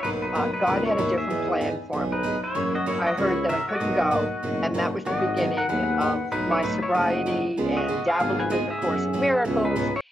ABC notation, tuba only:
X:1
M:4/4
L:1/8
Q:"Swing" 1/4=191
K:B
V:1 name="Tuba" clef=bass
B,,,4 C,,2 D,,2 | E,,4 B,,,4 | F,,4 C,,2 z2 | B,,,4 F,,,4 |
G,,,4 D,,4 | B,,,4 F,,,4 | C,,2 z2 G,,,4 | F,,4 C,,4 |]